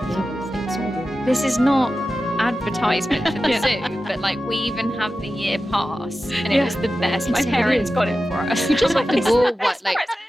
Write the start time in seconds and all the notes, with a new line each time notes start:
0.01 C2 G#4 G#5, concert bass drum, snare
0.14 A#4 A#5
0.28 G#3 D#4
0.41 snare
0.52 C2 G#4 G#5, concert bass drum, snare
0.66 F#4 F#5
0.79 G#3 D#4
0.92 snare
1.04 C#2 G#4 G#5, concert bass drum
1.31 G#3 C#4 F4 D#5 D#6, snare
1.57 G#1 F5 F6, concert bass drum, snare
1.82 G#3 C#4 F4 C#5 C#6, snare
1.96 snare
2.09 A#1 C5 C6, concert bass drum, snare, crash
2.21 C#5 C#6
2.35 F#3 C#4 F#4
2.47 snare
2.60 A#1 A#4 A#5, concert bass drum, snare
2.73 F#4 F#5
2.86 F#3 C#4 F#4
2.99 snare
3.12 G#1 G#4 G#5, concert bass drum
3.37 G#3 C#4 F4 A#4 A#5, snare
3.64 G#1 C5 C6, concert bass drum, snare
3.89 G#3 D#4 F#4 C5 C6, snare
4.03 snare
4.16 C#2 C#5 C#6, concert bass drum, snare
4.41 G#3 C#4 F4
4.54 snare
4.67 G#1 G#3, concert bass drum, snare
4.80 A#3
4.93 G#3 C#4 F4
5.06 snare
5.19 C#2 G#3, concert bass drum, snare
5.32 F#3
5.45 G#3 C#4 F4
5.70 G#1 G#3, concert bass drum, snare
5.96 G#3 C4 C#4 F4
6.22 F2 G#4, concert bass drum, snare, crash
6.49 F3 G#3 C#4 F4
6.74 F2 C5, concert bass drum, snare
7.00 F3 G#3 C#4 F4 C#5
7.27 F2, concert bass drum, snare
7.52 F3 G#3 C#4 F4, snare
7.66 snare
7.78 F2, concert bass drum
8.04 F3 G#3 C#4 F4 D#5, snare
8.30 F#2 C#5, concert bass drum, snare
8.55 D#3 A#3 C#4 D#4
8.82 F#2, concert bass drum, snare
9.07 D#3 A#3 C#4 D#4 C5
9.33 G2 A#4, concert bass drum, snare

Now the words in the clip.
Yep. So it's like so great. This is not advertisement for the Yeah. zoo, but like we even have the year pass, and it was the best. My Exactly. parents got it for us. You just have to go what like